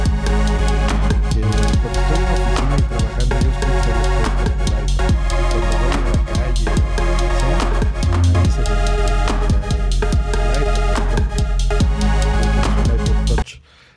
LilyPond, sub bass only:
\new Staff \with { instrumentName = "Sub bass" } { \clef bass \time 4/4 \key ges \lydian \tempo 4 = 143 aes,,8 aes,,8. aes,,8. aes,,4~ aes,,16 aes,16 aes,,8 | ges,,8 ges,,8. ges,,8. ges,,4 ges,,8. ges,,16 | ges,,8 ges,,8. ges,,8. ges,,4 ges,,8. ges,,16 | f,,8 f,,8. f,,8. f,,4 f,,8. f,,16 |
f,,8 f,,8. f,,8. f,,4 f,8. f,16 | f,,8 f,,8. f,,8. f,,4 f,,8. f,,16 | f,,8 f,,8. f,,8. f,,4 f,,8. f,,16 | aes,,8 aes,,8. aes,,8. aes,,4 aes,,8. aes,,16 | }